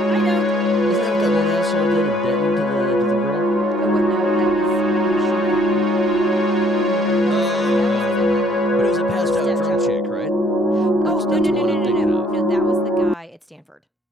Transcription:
analog synth pad
Already playing: G#3 C#5
0.04 F4 B4
3.33 G#3 D#4 F#4 C#5
6.62 B4
9.91 G#3 D#4 F4 F#4 C#5

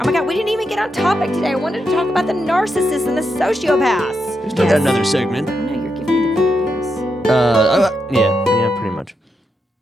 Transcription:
nylon-string guitar
0.04 D2 F#4
0.35 A3
0.66 D4
0.95 G2 D3 B3 D4 G4
1.28 B3
1.56 D4
1.86 D2 F#4
2.16 A3
2.46 D4
2.75 D2 F#4
3.05 B3
3.35 D4
3.65 D2 F#4
3.99 A4
4.27 A3
4.57 G2 D3 B3 D4 A4
4.88 G4
5.18 B3
5.47 D2 D4
6.08 E4
6.36 D2 F#4
6.67 D4
6.96 B3
7.25 D2 A4
7.54 C#5
8.14 G2 C#5
8.46 B4
8.76 G3

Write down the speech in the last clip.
Oh my god, we didn't even get on topic today. I wanted to talk about the narcissists and the sociopaths. We still got another segment. I know you're giving me the pinky penis. Uh, uh, yeah, yeah, pretty much.